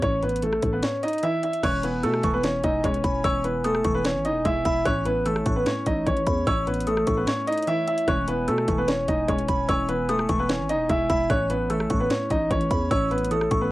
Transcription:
Already playing: E3
0.02 A1 A2 C#4 C#5, kick, closed hi-hat
0.23 A2 B3 B4, closed hi-hat
0.29 closed hi-hat
0.36 closed hi-hat
0.42 E3 A3 A4, closed hi-hat
0.53 cross-stick
0.62 A1 A2, kick, closed hi-hat
0.73 B3 B4
0.83 A2 C#4 C#5, snare, closed hi-hat
1.03 D#4 D#5, closed hi-hat
1.08 closed hi-hat
1.13 closed hi-hat
1.18 closed hi-hat
1.23 E3 E4 E5, closed hi-hat
1.43 E4 E5, closed hi-hat, open hi-hat
1.53 closed hi-hat
1.63 E1 E3 B3 C#4 E4 C#5 G#5 F#6, kick, closed hi-hat, crash
1.83 E3 B3 B4, closed hi-hat
2.03 B2 A3 B3 A4 E6, cross-stick, closed hi-hat
2.14 cross-stick
2.23 E1 E3 C#6, kick, closed hi-hat
2.34 B3 B4
2.44 E3 C#4 C#5, snare, closed hi-hat
2.64 E1 D#4 D#5, kick, closed hi-hat
2.84 E1 G#3 C#4 C#5, kick, closed hi-hat
2.94 closed hi-hat
3.04 E1 B5, kick, closed hi-hat
3.24 E1 E3 C#4 C#5 E6, kick, closed hi-hat
3.44 E3 B3 B4, closed hi-hat
3.65 A3 B3 A4 D#6, cross-stick, closed hi-hat
3.75 cross-stick
3.85 E1 E3 C#6, kick, closed hi-hat
3.95 B3 B4
4.05 E3 C#4 C#5, snare, closed hi-hat
4.15 G#1
4.25 D#4 D#5, closed hi-hat
4.30 E1
4.45 E1 G#3 E4 E5, kick, closed hi-hat
4.65 E1 E4 E5 B5, kick, closed hi-hat
4.85 A1 A2 A3 C#4 C#5 F#6, kick, closed hi-hat
5.06 A2 B3 B4, closed hi-hat
5.26 E3 A3 A4 E6, cross-stick, closed hi-hat
5.36 cross-stick
5.46 A1 A2 C#6, kick, closed hi-hat
5.56 B3 B4
5.66 A2 C#4 C#5, snare, closed hi-hat
5.86 A1 D#4 D#5, kick, closed hi-hat
6.06 A1 E3 C#4 C#5, kick, closed hi-hat
6.16 closed hi-hat
6.26 E2 B5, kick, closed hi-hat
6.47 A1 A2 C#4 C#5 E6, kick, closed hi-hat
6.67 A2 B3 B4, closed hi-hat
6.74 closed hi-hat
6.80 closed hi-hat
6.87 E3 A3 A4 D#6, closed hi-hat
6.97 cross-stick
7.07 A1 A2 C#6, kick, closed hi-hat
7.17 B3 B4
7.27 A2 C#4 C#5, snare, closed hi-hat
7.47 D#4 D#5, closed hi-hat
7.52 closed hi-hat
7.57 closed hi-hat
7.62 closed hi-hat
7.67 E3 E4 E5, closed hi-hat
7.87 E4 E5, closed hi-hat, open hi-hat
7.98 closed hi-hat
8.08 E1 E3 B3 C#4 C#5 G#5 F#6, kick, closed hi-hat
8.28 E3 B3 B4, closed hi-hat
8.48 B2 A3 B3 A4 E6, cross-stick, closed hi-hat
8.58 cross-stick
8.68 E1 E3 C#6, kick, closed hi-hat
8.78 B3 B4
8.88 E3 C#4 C#5, snare, closed hi-hat
9.08 E1 D#4 D#5, kick, closed hi-hat
9.28 E1 G#3 C#4 C#5, kick, closed hi-hat
9.39 closed hi-hat
9.48 E1 B5, kick, closed hi-hat
9.69 E1 E3 C#4 C#5 E6, kick, closed hi-hat
9.89 E3 B3 B4, closed hi-hat
10.09 A3 B3 A4 D#6, cross-stick, closed hi-hat
10.19 cross-stick
10.29 E1 E3 C#6, kick, closed hi-hat
10.39 B3 B4
10.49 E3 C#4 C#5, snare, closed hi-hat
10.59 G#1
10.69 D#4 D#5, closed hi-hat
10.74 E1
10.89 E1 G#3 E4 E5, kick, closed hi-hat
11.10 E1 E4 E5 B5, kick, closed hi-hat
11.30 A1 A2 A3 C#4 E4 C#5 F#6, kick, closed hi-hat
11.50 A2 B3 B4, closed hi-hat
11.70 E3 A3 A4 E6, cross-stick, closed hi-hat
11.80 cross-stick
11.90 A1 A2 C#6, kick, closed hi-hat
12.00 B3 B4
12.10 A2 C#4 C#5, snare, closed hi-hat
12.30 A1 D#4 D#5, kick, closed hi-hat
12.51 A1 E3 C#4 C#5, kick, closed hi-hat
12.61 closed hi-hat
12.71 E2 B5, kick, closed hi-hat
12.91 A1 A2 C#4 C#5 E6, kick, closed hi-hat
13.11 A2 B3 B4, closed hi-hat
13.18 closed hi-hat
13.25 closed hi-hat
13.31 E3 A3 A4 D#6, closed hi-hat
13.41 cross-stick
13.51 A1 A2 C#6, kick, closed hi-hat
13.61 B3 B4

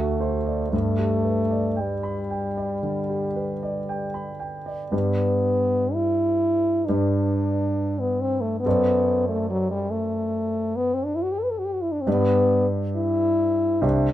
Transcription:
Already playing: D2 A3 F#4
0.20 C5
0.46 D5
0.72 G2 A3
0.98 G4
1.24 B4
1.51 D5
1.76 G3 G5
2.03 B5
2.30 G5
2.57 D5
2.83 D3
3.09 G4
3.36 B4
3.63 D5
3.89 G5
4.14 B5
4.39 G5
4.66 D5
4.92 G2 B3 G4 B4 D5
5.94 E4
6.86 G2 D4 G4 B4 D5
8.00 B3
8.21 C4
8.41 A3
8.60 B3
8.66 F#2 A4 C5 D5
9.29 A3
9.50 F#3
9.71 G3
9.91 A3
10.76 B3
10.94 C4
11.05 D4
11.15 E4
11.23 F#4
11.32 G4
11.39 A4
11.43 B4
11.51 A4
11.59 F#4
11.65 G4
11.73 F#4
11.83 E4
11.92 D4
12.01 C4
12.07 G2 B3 G4 B4 D5
12.96 E4
13.82 C2 D4 G4 C5 E5

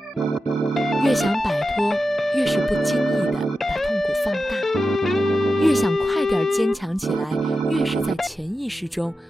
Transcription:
Already playing: D5
0.16 D3 A3 C4 E4 F#4
0.46 D3 A3 C4 E4 F#4
0.77 F5
0.92 A5
1.06 D5
1.21 F5
1.34 A5
1.50 D5
1.62 F5
1.79 A5
1.92 D5
2.19 D5
2.45 D3 A3 C4 E4 F#4
2.73 D3 A3 C4 E4 F#4
3.62 F5
3.77 D5
4.34 C5
4.63 A4
4.74 G2 A3 B3 D4 F4 G4
5.02 G2 A3 B3 D4 G4
5.06 G4
7.02 D3 A3 C4 E4 F#4
7.31 D3 A3 C4 E4 F#4
8.20 F5

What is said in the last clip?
越想摆脱，越是不经意的把痛苦放大。越想快点坚强起来，越是在潜意识中